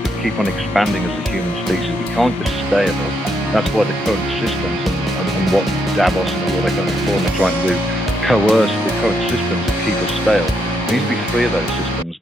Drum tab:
CC |------------------------|------------------------|------------------------|x-----------------------|
RD |x---x---x---x---x---x---|x---x---x---x---x---x---|------------------------|----x---x---x---x---x---|
SD |o-------o-------o-------|o---o---o---o---o---o---|o-o-o-o-o-o-o-o-o-o-oooo|------------o-----------|
BD |o-----------o-----------|o-----------o-----------|o-----------o-----------|o-------o---------------|

CC |------------------------|
RD |x---x---x---x---x---x---|
SD |------------o-----------|
BD |o-------o---------------|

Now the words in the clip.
to keep on expanding as a human species. We can't get stale that's why the current systems and, and, and, what Davos and the World Economic Forum are trying to do, coerce the current systems that keep us stale. We need to be free of those systems